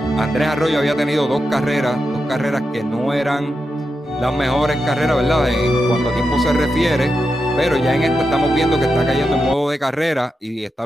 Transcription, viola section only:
0, 0, Header, 1, 2, 480
1, 0, Start_track
1, 0, Key_signature, 2, "major"
1, 0, Tempo, 1018676
1, 8, Time_signature, 4, 2, 24, 8
1, 968, Tempo, 985222
1, 1939, Key_signature, 2, "minor"
1, 2408, Tempo, 930233
1, 4743, End_track
2, 0, Start_track
2, 0, Title_t, "Viola section"
2, 0, Program_c, 0, 48
2, 0, Note_on_c, 0, 57, 52
2, 10, Note_on_c, 0, 62, 35
2, 1820, Note_off_c, 0, 62, 0
2, 1840, Note_off_c, 0, 57, 0
2, 1944, Note_on_c, 0, 50, 45
2, 1945, Note_on_c, 0, 62, 43
2, 2393, Note_off_c, 0, 50, 0
2, 2393, Note_off_c, 0, 62, 0
2, 2411, Note_on_c, 0, 54, 51
2, 2411, Note_on_c, 0, 59, 47
2, 2653, Note_off_c, 0, 54, 0
2, 2659, Note_on_c, 0, 54, 55
2, 2896, Note_off_c, 0, 54, 0
2, 2897, Note_off_c, 0, 59, 0
2, 2902, Note_on_c, 0, 52, 54
2, 2904, Note_on_c, 0, 59, 50
2, 3143, Note_off_c, 0, 52, 0
2, 3146, Note_on_c, 0, 50, 56
2, 3374, Note_off_c, 0, 59, 0
2, 3383, Note_off_c, 0, 50, 0
2, 3385, Note_on_c, 0, 54, 52
2, 3385, Note_on_c, 0, 62, 52
2, 3614, Note_off_c, 0, 62, 0
2, 3620, Note_on_c, 0, 62, 50
2, 3850, Note_off_c, 0, 54, 0
2, 3853, Note_off_c, 0, 62, 0
2, 3859, Note_on_c, 0, 64, 51
2, 3860, Note_on_c, 0, 52, 58
2, 4097, Note_on_c, 0, 50, 61
2, 4099, Note_off_c, 0, 52, 0
2, 4331, Note_off_c, 0, 50, 0
2, 4333, Note_on_c, 0, 67, 63
2, 4334, Note_on_c, 0, 52, 72
2, 4337, Note_off_c, 0, 64, 0
2, 4571, Note_on_c, 0, 54, 66
2, 4572, Note_off_c, 0, 52, 0
2, 4743, Note_off_c, 0, 54, 0
2, 4743, Note_off_c, 0, 67, 0
2, 4743, End_track
0, 0, End_of_file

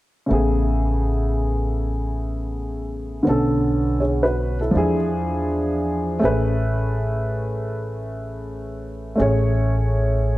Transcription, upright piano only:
0, 0, Header, 1, 2, 480
1, 0, Start_track
1, 0, Key_signature, 3, "major"
1, 0, Tempo, 740741
1, 194, Time_signature, 4, 2, 24, 8
1, 6723, End_track
2, 0, Start_track
2, 0, Title_t, "Upright piano"
2, 0, Program_c, 0, 0
2, 171, Note_on_c, 0, 49, 66
2, 186, Note_on_c, 0, 57, 55
2, 201, Note_on_c, 0, 59, 51
2, 212, Note_on_c, 0, 68, 63
2, 2077, Note_off_c, 0, 49, 0
2, 2085, Note_off_c, 0, 57, 0
2, 2092, Note_off_c, 0, 59, 0
2, 2092, Note_on_c, 0, 50, 64
2, 2097, Note_off_c, 0, 68, 0
2, 2103, Note_on_c, 0, 59, 58
2, 2122, Note_on_c, 0, 61, 52
2, 2132, Note_on_c, 0, 69, 73
2, 2593, Note_on_c, 0, 68, 38
2, 2593, Note_on_c, 0, 73, 51
2, 2594, Note_off_c, 0, 69, 0
2, 2737, Note_off_c, 0, 68, 0
2, 2737, Note_off_c, 0, 73, 0
2, 2741, Note_on_c, 0, 71, 66
2, 2745, Note_on_c, 0, 66, 45
2, 2971, Note_off_c, 0, 71, 0
2, 2973, Note_off_c, 0, 66, 0
2, 2986, Note_on_c, 0, 69, 52
2, 2989, Note_on_c, 0, 64, 39
2, 3044, Note_off_c, 0, 50, 0
2, 3050, Note_off_c, 0, 59, 0
2, 3053, Note_on_c, 0, 53, 66
2, 3059, Note_off_c, 0, 61, 0
2, 3068, Note_off_c, 0, 64, 0
2, 3068, Note_on_c, 0, 62, 59
2, 3078, Note_on_c, 0, 64, 63
2, 3091, Note_on_c, 0, 68, 81
2, 3214, Note_off_c, 0, 69, 0
2, 4004, Note_off_c, 0, 53, 0
2, 4012, Note_off_c, 0, 62, 0
2, 4014, Note_on_c, 0, 57, 66
2, 4017, Note_off_c, 0, 64, 0
2, 4024, Note_off_c, 0, 68, 0
2, 4025, Note_on_c, 0, 61, 53
2, 4036, Note_on_c, 0, 68, 59
2, 4050, Note_on_c, 0, 71, 69
2, 5918, Note_off_c, 0, 57, 0
2, 5924, Note_off_c, 0, 61, 0
2, 5929, Note_off_c, 0, 68, 0
2, 5932, Note_on_c, 0, 57, 61
2, 5936, Note_off_c, 0, 71, 0
2, 5946, Note_on_c, 0, 61, 57
2, 5958, Note_on_c, 0, 68, 57
2, 5971, Note_on_c, 0, 73, 72
2, 6723, Note_off_c, 0, 57, 0
2, 6723, Note_off_c, 0, 61, 0
2, 6723, Note_off_c, 0, 68, 0
2, 6723, Note_off_c, 0, 73, 0
2, 6723, End_track
0, 0, End_of_file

